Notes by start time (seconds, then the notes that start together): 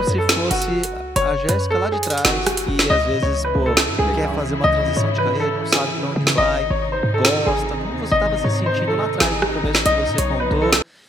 Already playing: B4
0.07 F#2
0.18 A4
0.29 snare, closed hi-hat
0.51 F#1 F#4, closed hi-hat
0.62 closed hi-hat
0.83 closed hi-hat
0.94 C#2
1.16 F#1 C#5, closed hi-hat
1.49 F#2 B4, closed hi-hat
1.70 A4
1.92 G#4
2.03 closed hi-hat
2.10 closed hi-hat
2.18 closed hi-hat
2.25 F#1 F#4, snare, closed hi-hat
2.46 cross-stick, closed hi-hat
2.57 closed hi-hat
2.68 F#1
2.79 snare
2.90 C#2 C#3 E3 E4 D#5
3.12 C#3
3.23 C#2 C#5
3.44 B4
3.55 C#2
3.66 A4
3.77 snare
3.88 G#2
3.99 C#2 G#4
4.64 C#2 D#5
4.86 E2
4.96 G#2 C#5
5.18 B4
5.40 A4
5.73 G#4, snare
6.16 C#3
6.27 snare
6.38 G#1 C3 D#3 D#4 D#5
6.70 G#1 C#5
6.92 C5
7.03 G#2
7.14 A4
7.25 snare
7.47 G#1 G#4
7.90 D#2
8.12 G#1 D#5
8.44 G#2 C#5
8.66 C5
8.88 A4
9.20 G#1 G#4, snare
9.42 cross-stick
9.64 G#1
9.75 snare
9.86 B1 C#3 F#3 B3 D#5, closed hi-hat
10.07 B2
10.18 B1 C#5, closed hi-hat
10.40 B4
10.51 B1
10.62 A4
10.73 snare, closed hi-hat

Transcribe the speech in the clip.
a se fosse a a Jéssica lá de trás, que às vezes, pô, Legal. quer fazer uma transição de carreira, não sabe pra onde vai, gosta, como você tava se sentindo lá atrás no começo que você contou,